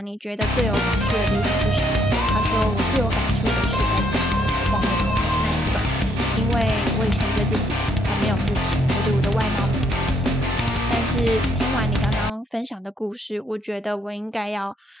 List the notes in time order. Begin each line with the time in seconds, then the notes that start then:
0.41 C1 C2 G2 C3, kick, crash
0.59 C1 C2 G2, kick, crash
0.74 A#1 A#2 F3 A#3 A#4, snare, crash
0.93 C1 C2 G2, kick, crash
1.01 C5
1.09 G#1 G#2 D#3 G#3 D#5, kick, crash
1.27 C1 C2 G2, kick, crash
1.35 F5
1.43 F1 F2 C3 F3 D#5, snare, crash
1.60 C1 C2 G2, kick, crash
1.77 C1 C2 G2 C3 D#5, kick, crash
1.95 C1 C2 G2, kick, crash
2.12 A#1 A#2 F3 A#3 C5, snare, crash
2.29 C1 C2 G2, kick, crash
2.45 G#1 G#2 D#3 G#3, kick, crash
2.62 C1 C2 G2, kick, crash
2.78 F1 F2 C3 F3, snare, crash
2.95 C1 C2 G2, kick, crash
3.10 C1 C2 G2 C3, kick, crash
3.27 C1 C2 G2, kick, crash
3.44 A#1 A#2 F3 A#3 A#4, snare, crash
3.62 C1 C2 G2, kick, crash
3.73 C5
3.79 G#1 G#2 D#3 G#3, kick, crash
3.96 C1 C2 G2 C5, kick, crash
4.12 F1 F2 C3 F3, snare, crash
4.32 C1 C2 G2, kick, crash
4.48 C1 C2 G2 C3, kick, crash
4.66 C1 C2 G2, kick, crash
4.80 A#1 A#2 F3 A#3, snare, crash
4.99 C1 C2 G2, kick, crash
5.17 D#1 D#2 A#2 D#3, kick, crash
5.34 crash
5.51 snare
5.65 G#1 G#2, floor tom
5.69 D#3 G#3
5.85 C1 C2 G2 C3, kick, crash
6.01 C2 G2, kick
6.17 C1 C2 G2 C3, snare, open hi-hat
6.36 C2 G2
6.52 C1 C2 G2, kick, open hi-hat
6.61 kick
6.70 D#1 C2 G2 C3, kick
6.86 C1 C2 G2, snare, open hi-hat
7.01 C1 C2 G2
7.05 C2
7.12 kick
7.20 C1 C2 G2 C3, kick, open hi-hat
7.38 C1 C2 G2, kick
7.53 C1 C2 G2, snare, open hi-hat
7.69 C1 C2 G2 C3
7.88 C1 C2 G2, kick, open hi-hat
7.97 kick
8.05 C2 G2 C3, kick
8.21 C1 C2 G2, snare, open hi-hat
8.38 E1 C2 G2
8.48 kick
8.55 F1 F2 C3 F3, kick, open hi-hat
8.72 F2 C3, kick
8.88 F1 F2 C3 F3, snare, open hi-hat
9.06 F2 C3
9.23 F1 F2 C3, kick, open hi-hat
9.32 kick
9.40 G#1 F2 C3 F3, kick
9.56 F1 F2 C3, snare, open hi-hat
9.74 F1 F2 C3
9.83 kick
9.92 F1 F2 C3 F3, kick, open hi-hat
10.08 F1 F2 C3, kick
10.24 F1 F2 C3, snare, open hi-hat
10.40 F1 F2 C3 F3
10.59 A#1 A#2 F3 A#3, kick, open hi-hat
10.68 kick
10.76 A#2 F3 A#3, kick
10.92 D#1 D#2 A#2 D#3, snare, open hi-hat
11.08 D#1 D#2 A#2
11.18 kick
11.26 F1 F2 C3 F3, kick, open hi-hat
11.44 F2 C3, kick
11.59 F1 F2 C3 F3, snare, open hi-hat
11.78 F2 C3
11.95 F1 F2 C3, kick, open hi-hat
12.04 kick
12.11 G#1 F2 C3 F3, kick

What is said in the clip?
你觉得最有感触的地方是什么？他说：“我最有感触的是在讲王美朋友那一段，因为我以前对自己很没有自信，我对我的外貌没有自信。但是听完你刚刚分享的故事，我觉得我应该要